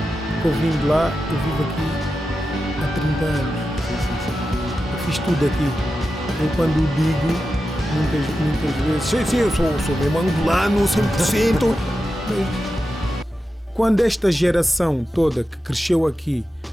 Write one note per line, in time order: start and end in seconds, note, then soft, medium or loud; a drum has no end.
0.00 0.12 A1 medium
0.00 0.28 A2 medium
0.00 0.28 E3 medium
0.00 0.52 A3 loud
0.00 0.29 A4 medium
0.00 0.55 A5 loud
0.04 0.30 G3 medium
0.04 0.55 A3 medium
0.04 0.30 C#4 medium
0.04 0.31 E4 medium
0.29 0.45 A1 medium
0.29 0.79 A2 medium
0.29 0.77 E3 medium
0.29 0.56 G3 loud
0.29 0.53 C#4 loud
0.29 0.51 E4 loud
0.29 0.52 A4 medium
0.53 0.70 A2 medium
0.53 1.78 E3 medium
0.53 0.79 G3 medium
0.53 1.81 A3 medium
0.53 1.55 A3 medium
0.53 0.80 C#4 medium
0.53 0.81 E4 medium
0.53 1.31 A4 medium
0.53 0.79 F#5 medium
0.57 1.78 A2 medium
0.79 0.96 A1 medium
0.79 1.05 E3 medium
0.79 1.05 G3 medium
0.79 1.04 C#4 medium
0.79 1.03 E4 medium
0.79 1.29 G4 medium
0.79 1.30 E5 loud
1.04 1.21 G1 medium
1.04 1.55 A2 medium
1.04 1.27 E3 medium
1.04 1.28 G3 medium
1.04 1.29 C#4 medium
1.04 1.30 E4 medium
1.28 1.46 A1 medium
1.28 1.77 E3 medium
1.28 1.55 G3 medium
1.28 1.54 C#4 medium
1.28 1.52 E4 medium
1.28 1.79 G4 medium
1.28 1.53 A4 medium
1.28 1.64 C#5 medium
1.53 1.70 A1 medium
1.53 1.78 G3 medium
1.53 1.79 A3 medium
1.53 1.78 C#4 medium
1.53 1.77 E4 medium
1.53 1.80 A4 medium
1.77 2.12 G1 loud
1.77 2.26 G2 loud
1.77 2.27 D3 medium
1.77 2.03 G3 loud
1.77 2.03 B3 loud
1.77 2.01 D4 medium
1.77 2.02 G4 loud
1.77 2.55 A5 loud
2.01 2.28 G3 medium
2.01 2.30 B3 medium
2.01 2.30 D4 medium
2.01 2.29 G4 medium
2.27 2.45 G1 medium
2.27 2.78 G2 medium
2.27 2.76 D3 loud
2.27 2.54 G3 medium
2.27 2.53 B3 medium
2.27 2.52 D4 medium
2.27 2.52 G4 medium
2.52 2.70 G2 medium
2.52 3.77 D3 medium
2.52 2.77 G3 medium
2.52 2.80 B3 medium
2.52 2.80 D4 medium
2.52 3.28 G4 medium
2.52 2.78 F#5 medium
2.57 3.79 G2 medium
2.77 2.95 G1 medium
2.77 3.03 D3 medium
2.77 3.03 G3 medium
2.77 3.03 B3 medium
2.77 3.02 D4 medium
2.77 3.29 A4 medium
2.77 3.49 G5 medium
3.02 3.20 E1 medium
3.02 3.54 G2 medium
3.02 3.26 D3 medium
3.02 3.26 G3 medium
3.02 3.29 B3 medium
3.02 3.30 D4 loud
3.27 3.45 G1 medium
3.27 3.76 D3 medium
3.27 3.53 G3 medium
3.27 3.53 B3 medium
3.27 3.51 D4 medium
3.27 3.52 G4 medium
3.27 4.08 A4 medium
3.51 3.69 A#1 medium
3.51 3.77 G3 medium
3.51 3.79 B3 medium
3.51 3.80 D4 medium
3.51 3.77 G4 medium
3.77 4.11 B1 medium
3.77 4.26 B2 medium
3.77 4.05 F#3 loud
3.77 4.03 B3 medium
3.77 4.02 D4 medium
3.77 4.02 F#4 loud
3.77 4.29 F#5 medium
3.77 kick loud
3.77 crash loud
3.77 tambourine soft
4.02 4.28 F#3 medium
4.02 4.28 B3 medium
4.02 4.29 D4 medium
4.02 4.29 F#4 medium
4.02 kick medium
4.02 ride medium
4.02 tambourine medium
4.27 4.45 B1 medium
4.27 4.77 B2 loud
4.27 4.55 F#3 loud
4.27 4.53 B3 medium
4.27 4.52 D4 loud
4.27 4.52 F#4 loud
4.27 4.79 E5 medium
4.27 snare loud
4.27 ride medium
4.27 tambourine medium
4.52 4.70 B2 medium
4.52 4.77 F#3 medium
4.52 4.78 B3 medium
4.52 4.79 D4 medium
4.52 5.27 F#4 medium
4.52 kick medium
4.52 ride medium
4.52 tambourine medium
4.56 5.76 B2 medium
4.77 4.95 B1 medium
4.77 5.04 B2 medium
4.77 5.03 F#3 medium
4.77 5.02 B3 medium
4.77 5.00 D4 medium
4.77 5.29 A4 medium
4.77 5.30 F#5 medium
4.77 kick loud
4.77 ride medium
5.02 5.19 A1 medium
5.02 5.25 B2 medium
5.02 5.27 F#3 medium
5.02 5.27 B3 medium
5.02 5.29 D4 loud
5.02 ride medium
5.02 tambourine medium
5.26 5.44 B1 medium
5.26 5.75 B2 medium
5.26 5.53 F#3 medium
5.26 5.52 B3 medium
5.26 5.50 D4 medium
5.26 5.50 F#4 medium
5.26 6.58 A4 medium
5.26 5.64 A5 loud
5.26 snare loud
5.26 ride loud
5.26 tambourine medium
5.41 tambourine soft
5.51 5.70 B1 loud
5.51 5.77 F#3 medium
5.51 5.77 B3 medium
5.51 5.78 D4 medium
5.51 5.79 F#4 medium
5.51 kick medium
5.51 ride medium
5.66 tambourine medium
5.76 6.12 B1 medium
5.76 6.27 B2 loud
5.76 6.04 F#3 medium
5.76 6.03 B3 loud
5.76 6.01 D4 medium
5.76 6.01 F#4 medium
5.76 kick loud
5.76 ride medium
5.76 tambourine soft
5.81 6.29 B5 loud
6.02 6.28 F#3 medium
6.02 6.29 B3 medium
6.02 6.30 D4 medium
6.02 6.27 F#4 medium
6.02 kick medium
6.02 ride medium
6.02 tambourine medium
6.16 tambourine soft
6.28 6.45 B1 medium
6.28 6.76 B2 medium
6.28 6.54 F#3 medium
6.28 6.53 B3 medium
6.28 6.51 D4 medium
6.28 6.51 F#4 loud
6.28 6.80 A5 medium
6.28 snare loud
6.28 ride loud
6.28 tambourine medium
6.52 6.70 B2 medium
6.52 6.78 F#3 medium
6.52 6.78 B3 medium
6.52 6.80 D4 medium
6.52 7.30 F#4 medium
6.52 kick medium
6.52 ride medium
6.52 tambourine medium
6.57 7.78 B2 medium
6.77 6.95 B1 loud
6.77 7.04 B2 medium
6.77 7.04 F#3 medium
6.77 7.03 B3 medium
6.77 7.01 D4 medium
6.77 7.28 A4 medium
6.77 kick loud
6.77 ride loud
6.81 7.31 B5 loud
7.03 7.20 A1 medium
7.03 7.26 B2 medium
7.03 7.27 F#3 medium
7.03 7.28 B3 medium
7.03 7.29 D4 loud
7.03 ride medium
7.03 tambourine medium
7.27 7.46 B1 medium
7.27 7.76 B2 medium
7.27 7.54 F#3 medium
7.27 7.53 B3 medium
7.27 7.51 D4 medium
7.27 7.81 A4 medium
7.27 snare loud
7.27 ride loud
7.27 tambourine medium
7.31 7.52 F#4 medium
7.31 7.65 D6 loud
7.52 7.70 B1 medium
7.52 7.78 F#3 medium
7.52 7.77 B3 medium
7.52 7.76 D4 medium
7.52 7.77 F#4 medium
7.52 kick medium
7.52 ride medium
7.68 tambourine medium
7.77 8.12 A1 loud
7.77 8.27 A2 loud
7.77 8.28 E3 loud
7.77 8.05 G3 loud
7.77 8.03 C#4 loud
7.77 8.02 E4 loud
7.77 8.02 G4 loud
7.77 8.55 A5 loud
7.77 kick loud
7.77 crash medium
7.77 tambourine soft
7.82 8.52 A3 loud
8.02 8.30 G3 medium
8.02 8.29 C#4 medium
8.02 8.30 E4 medium
8.02 8.29 G4 medium
8.02 kick loud
8.02 ride medium
8.02 tambourine medium
8.18 tambourine soft
8.28 8.45 A1 medium
8.28 8.78 A2 medium
8.28 8.77 E3 medium
8.28 8.56 G3 medium
8.28 8.54 C#4 loud
8.28 8.53 E4 loud
8.28 8.53 G4 medium
8.28 snare loud
8.28 ride medium
8.28 tambourine loud
8.53 8.70 A2 medium
8.53 9.79 A2 medium
8.53 9.78 E3 medium
8.53 8.78 G3 medium
8.53 9.81 A3 medium
8.53 8.79 C#4 medium
8.53 8.80 E4 medium
8.53 9.29 G4 medium
8.53 8.80 F#5 medium
8.53 kick medium
8.53 ride medium
8.53 tambourine medium
8.78 8.96 A1 medium
8.78 9.04 E3 medium
8.78 9.04 G3 medium
8.78 9.02 C#4 medium
8.78 9.02 E4 medium
8.78 9.28 G4 medium
8.78 9.27 E5 medium
8.78 kick loud
8.78 ride loud
9.03 9.20 G1 medium
9.03 9.54 A2 medium
9.03 9.26 E3 medium
9.03 9.28 G3 medium
9.03 9.28 C#4 medium
9.03 9.29 E4 medium
9.03 ride medium
9.03 tambourine medium
9.27 9.45 A1 medium
9.27 9.76 E3 medium
9.27 9.54 G3 medium
9.27 9.53 C#4 medium
9.27 9.51 E4 medium
9.27 9.79 G4 medium
9.27 9.51 G4 medium
9.27 9.63 E5 medium
9.27 snare loud
9.27 ride loud
9.27 tambourine medium
9.52 9.71 F#1 medium
9.52 9.78 G3 medium
9.52 9.77 C#4 medium
9.52 9.76 E4 medium
9.52 9.76 G4 medium
9.52 kick medium
9.52 ride medium
9.66 tambourine medium
9.77 10.12 G1 medium
9.77 10.26 G2 medium
9.77 10.26 D3 medium
9.77 10.03 G3 medium
9.77 10.02 B3 medium
9.77 10.00 D4 loud
9.77 10.02 G4 medium
9.77 10.53 A5 loud
9.77 kick loud
9.77 ride loud
9.77 tambourine soft
9.91 tambourine soft
10.01 10.27 G3 medium
10.01 10.28 B3 medium
10.01 10.28 D4 medium
10.01 10.28 G4 medium
10.01 kick loud
10.01 ride medium
10.01 tambourine medium
10.15 tambourine soft
10.27 10.45 G1 medium
10.27 10.78 G2 loud
10.27 10.75 D3 medium
10.27 10.53 G3 loud
10.27 10.53 B3 loud
10.27 10.51 D4 medium
10.27 10.50 G4 loud
10.27 snare loud
10.27 ride medium
10.27 tambourine medium
10.41 tambourine soft
10.51 10.70 G2 medium
10.51 10.76 G3 medium
10.51 10.78 B3 medium
10.51 10.78 D4 medium
10.51 11.26 G4 medium
10.51 10.78 F#5 medium
10.51 kick medium
10.51 ride medium
10.51 tambourine medium
10.56 11.78 G2 medium
10.56 11.77 D3 medium
10.76 10.95 G1 medium
10.76 11.02 D3 medium
10.76 11.02 G3 medium
10.76 11.01 B3 medium
10.76 11.00 D4 medium
10.76 11.27 A4 medium
10.76 11.49 G5 medium
10.76 kick loud
10.76 ride loud
10.76 tambourine soft
11.01 11.19 E1 medium
11.01 11.54 G2 medium
11.01 11.25 D3 medium
11.01 11.26 G3 medium
11.01 11.27 B3 medium
11.01 11.28 D4 medium
11.01 ride medium
11.01 tambourine medium
11.15 tambourine soft
11.27 11.45 G1 medium
11.27 11.76 D3 medium
11.27 11.53 G3 medium
11.27 11.52 B3 medium
11.27 11.50 D4 medium
11.27 11.50 G4 medium
11.27 11.78 A4 medium
11.27 snare loud
11.27 ride loud
11.27 tambourine medium
11.51 11.70 G1 medium
11.51 11.77 G3 medium
11.51 11.77 B3 medium
11.51 11.76 D4 medium
11.51 11.75 G4 medium
11.51 kick medium
11.51 ride medium
11.65 snare soft
11.65 tambourine medium
11.76 12.08 B1 medium
11.76 12.76 B2 medium
11.76 12.54 F#3 loud
11.76 12.53 B3 medium
11.76 12.51 D4 loud
11.76 12.02 F#4 loud
11.76 12.04 D5 medium
11.76 kick loud
11.76 open hi-hat medium
12.02 12.53 B3 medium
12.02 12.28 B3 medium
12.02 12.28 D4 medium
12.02 12.29 F#4 medium
12.02 12.29 E5 medium
12.02 open hi-hat medium
12.27 12.58 B1 medium
12.27 12.77 F#3 medium
12.27 13.22 F#3 medium
12.27 12.53 B3 medium
12.27 12.52 D4 medium
12.27 12.51 F#4 medium
12.27 12.54 F#5 medium
12.27 snare loud
12.27 open hi-hat medium
12.27 tambourine medium
12.52 12.76 F#3 medium
12.52 12.77 B3 medium
12.52 12.78 D4 medium
12.52 12.78 F#4 medium
12.52 13.02 D5 medium
12.52 open hi-hat medium
12.56 13.22 B2 medium
12.76 12.93 B1 medium
12.76 13.22 B2 medium
12.76 13.22 F#3 medium
12.76 13.22 B3 medium
12.76 13.22 D4 medium
12.76 13.01 F#4 medium
12.76 kick loud
12.76 open hi-hat medium
13.02 13.18 B1 medium
13.02 13.22 B3 medium
13.02 13.22 D4 medium
13.02 13.22 F#4 medium
13.02 13.22 A4 medium
13.02 13.22 C#5 medium
13.02 kick medium
13.02 open hi-hat medium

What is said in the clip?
Porque eu vim de lá, eu vivo aqui há 30 anos. Sim, sim, sim. Eu fiz tudo aqui. Eu quando digo, muitas, muitas vezes, sim, sim, eu sou, sou mesmo angolano, 100%, mas quando esta geração toda que cresceu aqui